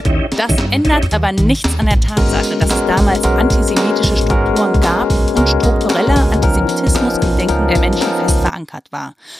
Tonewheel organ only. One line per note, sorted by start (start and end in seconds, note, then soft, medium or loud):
0.05 0.26 C#4 medium
0.05 0.27 D#4 medium
0.05 0.27 E4 medium
0.05 0.27 G4 medium
0.49 0.65 C#4 medium
0.49 0.65 D#4 medium
0.49 0.66 E4 medium
0.49 0.66 G4 medium
0.85 1.06 C#4 medium
0.85 1.06 D#4 medium
0.85 1.06 E4 medium
0.85 1.06 G4 medium